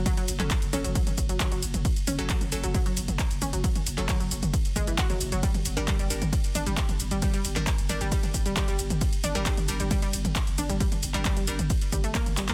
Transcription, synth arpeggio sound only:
0, 0, Header, 1, 2, 480
1, 0, Start_track
1, 0, Tempo, 447761
1, 62, Time_signature, 4, 2, 24, 8
1, 13436, End_track
2, 0, Start_track
2, 0, Title_t, "Synth arpeggio sound"
2, 0, Program_c, 0, 84
2, 64, Note_on_c, 0, 54, 100
2, 119, Note_off_c, 0, 54, 0
2, 186, Note_on_c, 0, 54, 79
2, 239, Note_off_c, 0, 54, 0
2, 784, Note_on_c, 0, 61, 76
2, 867, Note_off_c, 0, 61, 0
2, 906, Note_on_c, 0, 54, 77
2, 986, Note_off_c, 0, 54, 0
2, 1023, Note_on_c, 0, 54, 80
2, 1056, Note_off_c, 0, 54, 0
2, 1385, Note_on_c, 0, 54, 78
2, 1439, Note_off_c, 0, 54, 0
2, 1503, Note_on_c, 0, 54, 104
2, 1559, Note_off_c, 0, 54, 0
2, 1625, Note_on_c, 0, 54, 76
2, 1679, Note_off_c, 0, 54, 0
2, 2223, Note_on_c, 0, 61, 77
2, 2307, Note_off_c, 0, 61, 0
2, 2345, Note_on_c, 0, 54, 81
2, 2426, Note_off_c, 0, 54, 0
2, 2462, Note_on_c, 0, 54, 85
2, 2496, Note_off_c, 0, 54, 0
2, 2825, Note_on_c, 0, 54, 76
2, 2879, Note_off_c, 0, 54, 0
2, 2943, Note_on_c, 0, 54, 99
2, 2998, Note_off_c, 0, 54, 0
2, 3065, Note_on_c, 0, 54, 78
2, 3119, Note_off_c, 0, 54, 0
2, 3663, Note_on_c, 0, 61, 78
2, 3746, Note_off_c, 0, 61, 0
2, 3784, Note_on_c, 0, 54, 74
2, 3865, Note_off_c, 0, 54, 0
2, 3902, Note_on_c, 0, 54, 82
2, 3936, Note_off_c, 0, 54, 0
2, 4264, Note_on_c, 0, 54, 77
2, 4318, Note_off_c, 0, 54, 0
2, 4381, Note_on_c, 0, 54, 106
2, 4438, Note_off_c, 0, 54, 0
2, 4503, Note_on_c, 0, 54, 75
2, 4558, Note_off_c, 0, 54, 0
2, 5102, Note_on_c, 0, 56, 98
2, 5158, Note_off_c, 0, 56, 0
2, 5224, Note_on_c, 0, 52, 78
2, 5278, Note_off_c, 0, 52, 0
2, 5342, Note_on_c, 0, 66, 106
2, 5426, Note_off_c, 0, 66, 0
2, 5464, Note_on_c, 0, 54, 77
2, 5497, Note_off_c, 0, 54, 0
2, 5704, Note_on_c, 0, 54, 73
2, 5758, Note_off_c, 0, 54, 0
2, 5822, Note_on_c, 0, 55, 79
2, 5855, Note_off_c, 0, 55, 0
2, 6185, Note_on_c, 0, 55, 79
2, 6239, Note_off_c, 0, 55, 0
2, 6303, Note_on_c, 0, 55, 103
2, 6358, Note_off_c, 0, 55, 0
2, 6424, Note_on_c, 0, 55, 75
2, 6478, Note_off_c, 0, 55, 0
2, 7023, Note_on_c, 0, 62, 76
2, 7106, Note_off_c, 0, 62, 0
2, 7144, Note_on_c, 0, 55, 77
2, 7225, Note_off_c, 0, 55, 0
2, 7262, Note_on_c, 0, 55, 85
2, 7296, Note_off_c, 0, 55, 0
2, 7625, Note_on_c, 0, 55, 77
2, 7679, Note_off_c, 0, 55, 0
2, 7742, Note_on_c, 0, 55, 101
2, 7798, Note_off_c, 0, 55, 0
2, 7865, Note_on_c, 0, 55, 80
2, 7919, Note_off_c, 0, 55, 0
2, 8463, Note_on_c, 0, 62, 77
2, 8546, Note_off_c, 0, 62, 0
2, 8586, Note_on_c, 0, 55, 79
2, 8666, Note_off_c, 0, 55, 0
2, 8704, Note_on_c, 0, 55, 83
2, 8737, Note_off_c, 0, 55, 0
2, 9066, Note_on_c, 0, 55, 77
2, 9119, Note_off_c, 0, 55, 0
2, 9184, Note_on_c, 0, 55, 108
2, 9239, Note_off_c, 0, 55, 0
2, 9305, Note_on_c, 0, 55, 76
2, 9359, Note_off_c, 0, 55, 0
2, 9903, Note_on_c, 0, 62, 77
2, 9987, Note_off_c, 0, 62, 0
2, 10026, Note_on_c, 0, 55, 81
2, 10106, Note_off_c, 0, 55, 0
2, 10144, Note_on_c, 0, 55, 87
2, 10177, Note_off_c, 0, 55, 0
2, 10505, Note_on_c, 0, 55, 77
2, 10559, Note_off_c, 0, 55, 0
2, 10623, Note_on_c, 0, 55, 101
2, 10678, Note_off_c, 0, 55, 0
2, 10745, Note_on_c, 0, 55, 79
2, 10799, Note_off_c, 0, 55, 0
2, 11343, Note_on_c, 0, 62, 76
2, 11427, Note_off_c, 0, 62, 0
2, 11465, Note_on_c, 0, 55, 74
2, 11546, Note_off_c, 0, 55, 0
2, 11583, Note_on_c, 0, 55, 81
2, 11616, Note_off_c, 0, 55, 0
2, 11945, Note_on_c, 0, 55, 81
2, 11999, Note_off_c, 0, 55, 0
2, 12064, Note_on_c, 0, 55, 106
2, 12119, Note_off_c, 0, 55, 0
2, 12187, Note_on_c, 0, 55, 75
2, 12239, Note_off_c, 0, 55, 0
2, 12784, Note_on_c, 0, 55, 79
2, 12817, Note_off_c, 0, 55, 0
2, 12906, Note_on_c, 0, 57, 79
2, 12938, Note_off_c, 0, 57, 0
2, 13024, Note_on_c, 0, 58, 105
2, 13079, Note_off_c, 0, 58, 0
2, 13265, Note_on_c, 0, 55, 75
2, 13320, Note_off_c, 0, 55, 0
2, 13388, Note_on_c, 0, 58, 77
2, 13436, Note_off_c, 0, 58, 0
2, 13436, End_track
0, 0, End_of_file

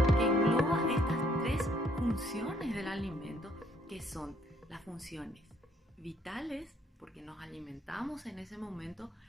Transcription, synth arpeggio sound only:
0, 0, Header, 1, 2, 480
1, 0, Start_track
1, 0, Tempo, 504202
1, 83, Time_signature, 4, 2, 24, 8
1, 7956, End_track
2, 0, Start_track
2, 0, Title_t, "Synth arpeggio sound"
2, 0, Program_c, 0, 84
2, 443, Note_on_c, 0, 52, 76
2, 481, Note_off_c, 0, 52, 0
2, 563, Note_on_c, 0, 52, 87
2, 660, Note_off_c, 0, 52, 0
2, 683, Note_on_c, 0, 52, 79
2, 747, Note_off_c, 0, 52, 0
2, 802, Note_on_c, 0, 64, 104
2, 867, Note_off_c, 0, 64, 0
2, 1042, Note_on_c, 0, 52, 98
2, 1139, Note_off_c, 0, 52, 0
2, 1162, Note_on_c, 0, 52, 77
2, 1259, Note_off_c, 0, 52, 0
2, 1282, Note_on_c, 0, 52, 76
2, 1321, Note_off_c, 0, 52, 0
2, 1402, Note_on_c, 0, 40, 74
2, 1499, Note_off_c, 0, 40, 0
2, 1643, Note_on_c, 0, 52, 73
2, 1707, Note_off_c, 0, 52, 0
2, 1763, Note_on_c, 0, 64, 76
2, 1827, Note_off_c, 0, 64, 0
2, 2363, Note_on_c, 0, 52, 79
2, 2401, Note_off_c, 0, 52, 0
2, 2483, Note_on_c, 0, 52, 85
2, 2579, Note_off_c, 0, 52, 0
2, 2602, Note_on_c, 0, 52, 77
2, 2667, Note_off_c, 0, 52, 0
2, 2723, Note_on_c, 0, 64, 102
2, 2787, Note_off_c, 0, 64, 0
2, 2963, Note_on_c, 0, 52, 100
2, 3059, Note_off_c, 0, 52, 0
2, 3083, Note_on_c, 0, 52, 79
2, 3180, Note_off_c, 0, 52, 0
2, 3203, Note_on_c, 0, 52, 80
2, 3242, Note_off_c, 0, 52, 0
2, 3323, Note_on_c, 0, 40, 74
2, 3420, Note_off_c, 0, 40, 0
2, 3563, Note_on_c, 0, 52, 75
2, 3627, Note_off_c, 0, 52, 0
2, 3683, Note_on_c, 0, 64, 78
2, 3747, Note_off_c, 0, 64, 0
2, 4283, Note_on_c, 0, 52, 78
2, 4322, Note_off_c, 0, 52, 0
2, 4403, Note_on_c, 0, 52, 84
2, 4500, Note_off_c, 0, 52, 0
2, 4523, Note_on_c, 0, 52, 80
2, 4587, Note_off_c, 0, 52, 0
2, 4643, Note_on_c, 0, 64, 98
2, 4707, Note_off_c, 0, 64, 0
2, 4883, Note_on_c, 0, 52, 96
2, 4980, Note_off_c, 0, 52, 0
2, 5003, Note_on_c, 0, 52, 76
2, 5099, Note_off_c, 0, 52, 0
2, 5123, Note_on_c, 0, 52, 73
2, 5219, Note_off_c, 0, 52, 0
2, 5243, Note_on_c, 0, 52, 74
2, 5281, Note_off_c, 0, 52, 0
2, 5483, Note_on_c, 0, 52, 74
2, 5521, Note_off_c, 0, 52, 0
2, 5603, Note_on_c, 0, 52, 73
2, 5641, Note_off_c, 0, 52, 0
2, 7956, End_track
0, 0, End_of_file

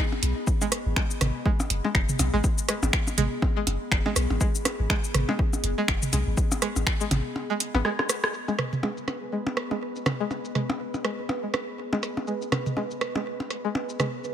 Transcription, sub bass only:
0, 0, Header, 1, 2, 480
1, 0, Start_track
1, 0, Key_signature, 5, "minor"
1, 0, Tempo, 491803
1, 461, Time_signature, 4, 2, 24, 8
1, 13991, End_track
2, 0, Start_track
2, 0, Title_t, "Sub bass"
2, 0, Program_c, 0, 38
2, 222, Note_on_c, 0, 35, 96
2, 325, Note_off_c, 0, 35, 0
2, 840, Note_on_c, 0, 32, 102
2, 915, Note_off_c, 0, 32, 0
2, 1182, Note_on_c, 0, 32, 87
2, 1285, Note_off_c, 0, 32, 0
2, 1661, Note_on_c, 0, 30, 98
2, 1764, Note_off_c, 0, 30, 0
2, 1901, Note_on_c, 0, 30, 93
2, 2004, Note_off_c, 0, 30, 0
2, 2141, Note_on_c, 0, 35, 87
2, 2245, Note_off_c, 0, 35, 0
2, 2279, Note_on_c, 0, 32, 104
2, 2355, Note_off_c, 0, 32, 0
2, 2759, Note_on_c, 0, 32, 101
2, 2835, Note_off_c, 0, 32, 0
2, 3100, Note_on_c, 0, 32, 87
2, 3204, Note_off_c, 0, 32, 0
2, 3581, Note_on_c, 0, 30, 100
2, 3684, Note_off_c, 0, 30, 0
2, 3821, Note_on_c, 0, 30, 97
2, 3925, Note_off_c, 0, 30, 0
2, 4061, Note_on_c, 0, 35, 86
2, 4165, Note_off_c, 0, 35, 0
2, 4200, Note_on_c, 0, 32, 104
2, 4275, Note_off_c, 0, 32, 0
2, 4681, Note_on_c, 0, 32, 101
2, 4755, Note_off_c, 0, 32, 0
2, 5021, Note_on_c, 0, 32, 90
2, 5124, Note_off_c, 0, 32, 0
2, 5501, Note_on_c, 0, 30, 98
2, 5604, Note_off_c, 0, 30, 0
2, 5741, Note_on_c, 0, 30, 94
2, 5845, Note_off_c, 0, 30, 0
2, 5981, Note_on_c, 0, 35, 88
2, 6084, Note_off_c, 0, 35, 0
2, 6120, Note_on_c, 0, 32, 105
2, 6195, Note_off_c, 0, 32, 0
2, 6600, Note_on_c, 0, 32, 102
2, 6675, Note_off_c, 0, 32, 0
2, 6940, Note_on_c, 0, 32, 91
2, 7044, Note_off_c, 0, 32, 0
2, 7559, Note_on_c, 0, 32, 102
2, 7635, Note_off_c, 0, 32, 0
2, 13991, End_track
0, 0, End_of_file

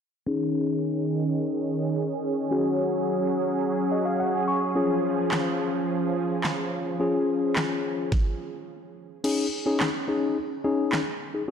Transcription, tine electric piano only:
0, 0, Header, 1, 2, 480
1, 0, Start_track
1, 0, Tempo, 560748
1, 232, Time_signature, 4, 2, 24, 8
1, 9853, End_track
2, 0, Start_track
2, 0, Title_t, "Tine electric piano"
2, 0, Program_c, 0, 4
2, 228, Note_on_c, 0, 61, 67
2, 232, Note_on_c, 0, 63, 61
2, 237, Note_on_c, 0, 68, 77
2, 2116, Note_off_c, 0, 61, 0
2, 2118, Note_off_c, 0, 63, 0
2, 2120, Note_off_c, 0, 68, 0
2, 2148, Note_on_c, 0, 61, 71
2, 2152, Note_on_c, 0, 66, 64
2, 2157, Note_on_c, 0, 68, 77
2, 3352, Note_on_c, 0, 75, 67
2, 3463, Note_off_c, 0, 75, 0
2, 3470, Note_on_c, 0, 77, 67
2, 3583, Note_off_c, 0, 77, 0
2, 3593, Note_on_c, 0, 78, 69
2, 3816, Note_off_c, 0, 78, 0
2, 3832, Note_on_c, 0, 85, 69
2, 4036, Note_off_c, 0, 61, 0
2, 4038, Note_off_c, 0, 66, 0
2, 4040, Note_off_c, 0, 68, 0
2, 4055, Note_off_c, 0, 85, 0
2, 4068, Note_on_c, 0, 61, 70
2, 4073, Note_on_c, 0, 65, 61
2, 4077, Note_on_c, 0, 68, 79
2, 5956, Note_off_c, 0, 61, 0
2, 5958, Note_off_c, 0, 65, 0
2, 5960, Note_off_c, 0, 68, 0
2, 5986, Note_on_c, 0, 61, 71
2, 5991, Note_on_c, 0, 65, 64
2, 5996, Note_on_c, 0, 68, 78
2, 6930, Note_off_c, 0, 61, 0
2, 6932, Note_off_c, 0, 65, 0
2, 6935, Note_off_c, 0, 68, 0
2, 7910, Note_on_c, 0, 61, 80
2, 7913, Note_on_c, 0, 63, 72
2, 7914, Note_on_c, 0, 68, 85
2, 8093, Note_off_c, 0, 61, 0
2, 8094, Note_off_c, 0, 63, 0
2, 8095, Note_off_c, 0, 68, 0
2, 8269, Note_on_c, 0, 61, 87
2, 8271, Note_on_c, 0, 63, 79
2, 8274, Note_on_c, 0, 68, 93
2, 8452, Note_off_c, 0, 61, 0
2, 8453, Note_off_c, 0, 63, 0
2, 8455, Note_off_c, 0, 68, 0
2, 8628, Note_on_c, 0, 61, 79
2, 8631, Note_on_c, 0, 63, 74
2, 8632, Note_on_c, 0, 68, 88
2, 8872, Note_off_c, 0, 61, 0
2, 8874, Note_off_c, 0, 63, 0
2, 8875, Note_off_c, 0, 68, 0
2, 9110, Note_on_c, 0, 61, 85
2, 9110, Note_on_c, 0, 63, 75
2, 9113, Note_on_c, 0, 68, 88
2, 9414, Note_off_c, 0, 61, 0
2, 9414, Note_off_c, 0, 63, 0
2, 9415, Note_off_c, 0, 68, 0
2, 9708, Note_on_c, 0, 63, 86
2, 9712, Note_on_c, 0, 68, 100
2, 9771, Note_off_c, 0, 63, 0
2, 9773, Note_off_c, 0, 68, 0
2, 9853, End_track
0, 0, End_of_file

